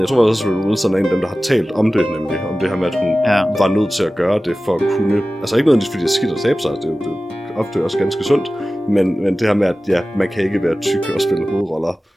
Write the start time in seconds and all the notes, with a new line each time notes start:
Already playing: C5
0.08 D#3
0.41 D5
0.72 G4
1.04 C5
1.35 G4
1.67 D#4
1.98 C5
2.28 C3 D5
2.60 A#3
2.84 D5
2.93 D#5
3.23 F4
3.55 D5
3.85 F4
4.17 F4
4.49 F4
4.79 A#2 A#3 D4 F4 G4
5.09 A#3
5.74 F4
6.05 G4
6.36 F4
6.66 D4
7.01 F4
7.30 A#2
7.62 A#3
7.93 G4
8.26 F4
8.60 D4
8.92 D4
9.58 F4
9.90 A#2 F4
10.53 D4
10.85 G4
11.02 A4
11.18 G4
11.48 F4